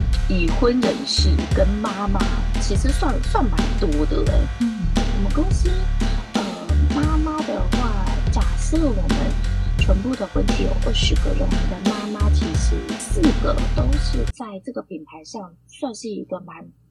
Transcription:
Already playing: D1
0.13 ride
0.48 snare, ride
0.82 snare, open hi-hat
1.17 D2, ride
1.39 snare
1.51 kick, ride
1.86 snare, ride
2.07 D#1
2.20 snare, ride
2.54 snare, ride
2.75 kick
2.89 ride
3.09 ride
3.23 D#1, ride
3.58 snare, ride
3.78 ride
3.92 ride
4.26 G1, kick, ride
4.61 ride
4.83 D1
4.96 snare, ride
5.30 ride
5.51 kick
5.65 ride
6.00 snare, ride
6.34 snare, open hi-hat
6.69 D2, ride
6.90 snare
7.03 kick, ride
7.38 snare, ride
7.59 D#1
7.72 snare, ride
8.07 snare, ride
8.27 kick
8.41 ride
8.62 ride
8.75 D#1, ride
9.09 snare, ride
9.31 ride
9.44 F#1, ride
9.65 D#1
9.79 G1, kick, ride
10.13 ride
10.34 D1
10.48 snare, ride
10.82 ride
11.03 kick
11.16 ride
11.51 snare, ride
11.85 snare, open hi-hat
12.20 D2, ride
12.42 snare
12.54 kick, ride
12.89 snare, ride
13.10 D#1
13.23 snare, ride
13.58 snare, ride
13.78 kick
13.93 ride
14.13 ride
14.27 D#1, ride

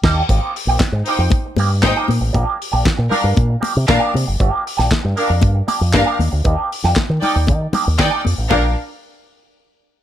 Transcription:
0.03 D#2 G3 A#3 D4 G4, kick, snare, crash
0.29 G#1 D#3 A#3 C4 G4, kick, closed hi-hat, muted conga
0.56 muted clean electric guitar stroke, open hi-hat
0.67 A#1 D#3 A#3 C4 G4
0.80 kick, snare, clap, closed hi-hat, high conga
0.92 G#2, muted clean electric guitar stroke
1.06 D#3 A#3 C4 D#4 G4 C5 G5, open hi-hat
1.18 F2, muted clean electric guitar stroke
1.30 kick, closed hi-hat, muted conga
1.45 muted clean electric guitar stroke
1.56 G2 D#3 A#3 C4 G4, open hi-hat, muted conga
1.70 muted clean electric guitar stroke
1.83 G#2 D#4 C5 G5, muted clean electric guitar stroke, kick, snare, clap, high conga
1.96 D#3 A#3 C4 G4
2.08 A#2, muted clean electric guitar stroke, open hi-hat, high conga
2.21 A1, muted clean electric guitar stroke
2.33 A#1 F3 A#3 D4 G4, kick, closed hi-hat, muted conga
2.58 muted clean electric guitar stroke, open hi-hat
2.72 A#1 F3 A#3 D4 G4
2.85 muted clean electric guitar stroke, kick, snare, clap, closed hi-hat, high conga
2.98 A#2, muted clean electric guitar stroke
3.10 F3 A#3 D4 G4 A#4 F5, open hi-hat, low conga
3.23 G2, muted clean electric guitar stroke
3.37 A#2, kick, closed hi-hat, muted conga
3.49 muted clean electric guitar stroke
3.61 F3 A#3 D4 G4, open hi-hat, muted conga
3.74 C3, muted clean electric guitar stroke
3.88 A#2 D4 A#4 F5, muted clean electric guitar stroke, kick, snare, clap, closed hi-hat, high conga
3.99 F3 A#3 D4 G4
4.14 C3, muted clean electric guitar stroke, open hi-hat, high conga
4.27 F#1, muted clean electric guitar stroke
4.40 G1 F3 A#3 D4 G4, kick, closed hi-hat
4.65 muted clean electric guitar stroke, open hi-hat
4.77 A#1 F3 A#3 D4 G4, snare
4.90 muted clean electric guitar stroke, kick, snare, clap, closed hi-hat, high conga
5.03 G2, muted clean electric guitar stroke
5.16 F3 A#3 D4 G4 A#4 F5, open hi-hat
5.29 F2, muted clean electric guitar stroke
5.41 G2, kick, closed hi-hat, muted conga
5.55 muted clean electric guitar stroke
5.67 F3 A#3 D4 G4, open hi-hat, muted conga
5.80 F2, muted clean electric guitar stroke
5.93 G2 D4 A#4 F5, muted clean electric guitar stroke, kick, snare, clap, closed hi-hat, high conga
6.06 F3 A#3 D4 G4
6.19 D#2, open hi-hat, high conga
6.32 D2, muted clean electric guitar stroke
6.44 D#2 D#3 A#3 D4 G4, kick, closed hi-hat
6.71 muted clean electric guitar stroke, open hi-hat
6.84 F2 D#3 A#3 D4 G4, snare
6.96 kick, snare, clap, closed hi-hat, high conga
7.10 D#3, muted clean electric guitar stroke
7.21 D#3 A#3 D4 D#4 G4 D5 G5, open hi-hat, low conga
7.36 D#2, muted clean electric guitar stroke
7.47 D#3, kick, closed hi-hat, muted conga
7.61 muted clean electric guitar stroke
7.73 D#3 A#3 D4 G4, open hi-hat, muted conga, low conga
7.86 D#2, muted clean electric guitar stroke
7.98 D#3 D#4 D5 G5, muted clean electric guitar stroke, kick, snare, clap, closed hi-hat, high conga
8.10 D#3 A#3 D4 G4
8.25 F2, muted clean electric guitar stroke, open hi-hat, high conga
8.38 A1, muted clean electric guitar stroke
8.49 A#1 F3 A#3 D4 G4 A#4 F5, kick, crash, muted conga

